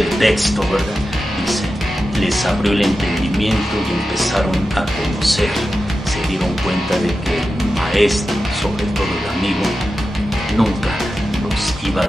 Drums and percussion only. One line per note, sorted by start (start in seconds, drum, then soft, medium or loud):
0.11 snare loud
0.11 crash medium
0.28 kick medium
0.45 kick medium
0.45 crash medium
0.62 kick loud
0.79 kick loud
0.79 crash medium
0.96 kick medium
1.13 kick loud
1.13 crash medium
1.47 snare loud
1.47 crash medium
1.64 kick medium
1.81 kick loud
1.81 crash medium
1.98 kick medium
2.15 kick loud
2.15 crash medium
2.32 kick loud
2.49 kick medium
2.49 crash medium
2.66 kick medium
2.83 snare loud
2.83 crash medium
3.00 kick loud
3.17 kick loud
3.17 crash medium
3.34 kick loud
3.51 kick loud
3.51 crash medium
3.69 snare soft
3.85 crash medium
4.19 snare loud
4.19 crash medium
4.37 kick medium
4.53 kick loud
4.53 crash medium
4.71 kick medium
4.87 kick loud
4.87 crash medium
5.05 kick medium
5.21 kick medium
5.21 crash medium
5.39 kick loud
5.55 snare loud
5.55 crash medium
5.73 kick medium
5.90 kick loud
5.90 crash medium
6.07 kick loud
6.24 kick loud
6.24 crash medium
6.41 kick medium
6.41 snare soft
6.58 kick loud
6.58 crash medium
6.92 snare loud
6.92 crash medium
7.09 kick medium
7.26 kick loud
7.26 crash medium
7.43 kick medium
7.60 kick loud
7.60 crash medium
7.77 kick loud
7.94 kick medium
7.94 crash medium
8.11 kick medium
8.28 snare loud
8.28 crash medium
8.45 kick loud
8.62 kick loud
8.62 crash medium
8.79 kick loud
8.96 kick loud
8.96 crash medium
9.30 crash medium
9.64 snare loud
9.64 crash medium
9.81 kick medium
9.98 kick loud
9.98 crash medium
10.15 kick medium
10.32 kick loud
10.32 crash medium
10.49 kick medium
10.66 kick medium
10.66 crash medium
10.83 kick loud
11.00 snare loud
11.00 crash medium
11.17 kick loud
11.33 kick loud
11.33 crash medium
11.51 kick loud
11.68 kick loud
11.68 crash medium
11.85 kick medium
12.02 kick loud
12.02 crash medium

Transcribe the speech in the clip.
el texto, ¿verdad? Dice, les abrió el entendimiento y empezaron a conocer. Se dieron cuenta de que el maestro, sobre todo el amigo, nunca los iba a